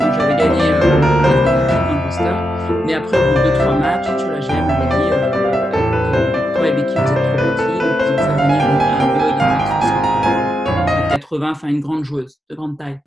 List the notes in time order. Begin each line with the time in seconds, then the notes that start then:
0.00 G3 B3 G4 E5
0.20 D5
0.30 F5
0.40 E2 G3 C4 E4 E5
0.50 C5
0.60 D5
0.81 D2 F3 A#3 F4 C5
0.92 A4
1.02 A#4
1.24 C2 E3 A#3 G4 C5
1.46 E5
1.69 F2 E5
2.17 F3 A3 A4 F5
2.69 F3 A3 A4
3.13 C1 C2 C5
3.36 D5
3.60 G3 C4 G4 E5
3.72 G5
3.83 F5
4.06 G3 C4 G4 E5
4.49 E1 E2 G5
4.69 E5
4.81 C5
4.91 G3 C4 G4 D5
5.12 C5
5.23 E5
5.33 G3 C4 G4 D5
5.44 F5
5.53 E5
5.63 C5
5.73 A0 A1 A4
5.93 B4
6.13 G3 C4 E4 C5
6.34 D5
6.56 G3 C4 E4 C5
6.96 C1 C2 E5
7.06 D5
7.16 C5
7.38 A3 C4 E4 B4
7.59 A4
7.80 A3 C4 E4 B4
7.99 C5
8.18 G1 G2 E5
8.38 F5
8.49 G#5
8.60 A#3 C4 G4 G5
8.80 G#5
9.00 A#3 C4 G4 G5
9.20 G#5
9.29 G5
9.40 G#1 G#2 F5
9.50 G#5
9.59 G5
9.71 A#5
9.81 G#3 C4 F4 G#5
10.04 A#5
10.23 G#3 C4 F4 G#5
10.66 A#0 A#1 C#5
10.77 F5
10.87 D#5
11.11 G3 F5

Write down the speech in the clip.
Donc, j'avais gagné euh, ma place dans l'équipe, dans le roster. Mais après, au bout de 2-3 matchs, la GM avait dit, euh, écoute, euh, avec toi et Becky, vous êtes trop petits. Donc, ils ont fait venir une 1-2 d'un mètre 60 80, enfin une grande joueuse de grande taille.